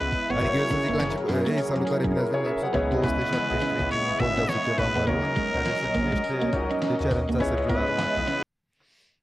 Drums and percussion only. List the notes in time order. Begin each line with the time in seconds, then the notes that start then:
0.01 closed hi-hat
0.12 kick, open hi-hat
0.30 closed hi-hat
0.41 kick, closed hi-hat, tambourine
0.59 closed hi-hat
0.70 kick, closed hi-hat, tambourine
0.88 closed hi-hat
1.00 snare, closed hi-hat, tambourine
1.18 closed hi-hat
1.29 snare, open hi-hat, tambourine
1.47 closed hi-hat
1.58 closed hi-hat, tambourine
1.76 closed hi-hat
1.87 closed hi-hat, tambourine
2.04 kick, closed hi-hat
2.74 kick, closed hi-hat
2.92 closed hi-hat
3.03 kick, closed hi-hat, tambourine
3.21 closed hi-hat
3.32 snare, closed hi-hat, tambourine
3.50 closed hi-hat
3.62 snare, open hi-hat, tambourine
3.79 kick, closed hi-hat
3.91 closed hi-hat, tambourine
4.09 closed hi-hat
4.20 kick, closed hi-hat, tambourine
4.38 closed hi-hat
4.49 snare, closed hi-hat, tambourine
4.66 closed hi-hat
4.78 kick, open hi-hat, tambourine
4.96 closed hi-hat
5.07 kick, closed hi-hat
5.25 closed hi-hat
5.36 kick, closed hi-hat, tambourine
5.54 closed hi-hat
5.65 snare, closed hi-hat, tambourine
5.83 closed hi-hat
5.94 kick, open hi-hat, tambourine
6.12 kick, closed hi-hat
6.24 closed hi-hat, tambourine
6.42 closed hi-hat
6.53 kick, closed hi-hat, tambourine
6.71 closed hi-hat
6.82 snare, closed hi-hat, tambourine
6.99 closed hi-hat
7.11 kick, open hi-hat, tambourine
7.29 closed hi-hat
7.40 kick, closed hi-hat
7.58 closed hi-hat
7.69 kick, closed hi-hat, tambourine
7.87 closed hi-hat
7.98 snare, closed hi-hat, tambourine
8.16 closed hi-hat
8.28 snare, open hi-hat, tambourine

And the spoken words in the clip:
Adică eu să zic la început, hei, salutare, bine ați venit la episodul 273 din podcastul Ceva Mărunt, care se numește De ce a renunțat Sergiu la armată?